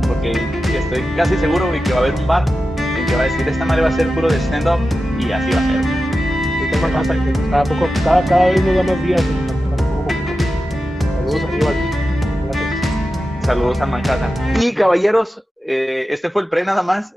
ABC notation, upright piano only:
X:1
M:4/4
L:1/16
Q:"Swing 16ths" 1/4=98
K:Cmix
V:1 name="Upright piano"
[G,Ec]4 [G,EA]4 [G,EBc]4 [G,Ec]4 | [G,EA]4 [G,EG]4 [G,EG]4 [G,Ec]4 | [G,CA]4 [G,Cc]4 [G,CD]4 [G,CA]4 | [G,CA]4 [G,CE]4 [G,CD]4 [G,CA]4 |
[G,EB]4 [G,EB]4 [G,Ec]4 [G,EB]4 | [G,EB]4 [G,Eb]4 [G,EB]4 [G,EAB]4 |]
V:2 name="Upright piano" clef=bass
D,6 z8 z2 | D,6 z8 z2 | D,6 z8 z2 | D,6 z8 z2 |
D,6 z8 z2 | D,6 z6 e g a2 |]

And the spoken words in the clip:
Porque estoy casi seguro, güey, que va a haber un bar en que va a decir, esta madre va a ser puro de stand-up y así va a ser, güey. Está el Manhattan, que nos está poco, cada, cada vez nos da más días en Manhattan, como poquito. Saludos, Aníbal. Gracias. Saludos a Manhattan. Y caballeros, eh, este fue el pre nada más.